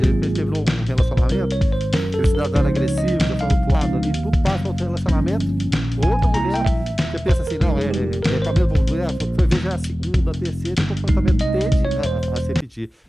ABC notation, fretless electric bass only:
X:1
M:4/4
L:1/8
Q:"Swing 16ths" 1/4=95
K:Fm
V:1 name="Fretless electric bass" clef=bass
A,,,2 B,,,2 C,, A,,, _G,,2 | D,,2 C,,2 D,, E,, _G,,,2 | G,,,2 B,,,2 C,, B,,, =E,,,2 | F,,,2 A,,,2 C,, B,,, =E,,,2 |
F,,,2 G,,,2 C,,2 =E,,,2 |]